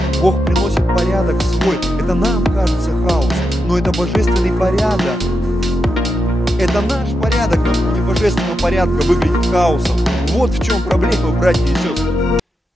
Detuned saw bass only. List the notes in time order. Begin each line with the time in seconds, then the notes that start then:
Already playing: C#2
0.56 G#1
0.77 A#1
1.82 F1
2.46 A#1
3.30 C#2
3.64 A#1
4.15 A#1
5.21 F1
5.84 A#1
6.68 C#2
7.32 G#1
7.53 A#1
8.59 F1
9.22 A#1
10.06 C#2
10.49 G#1
10.91 A#1
11.96 F1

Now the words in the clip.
Бог приносит порядок свой. Это нам кажется хаос, но это божественный порядок. Это наш порядок на фоне божественного порядка выглядит хаосом. Вот в чем проблема, братья и сестры.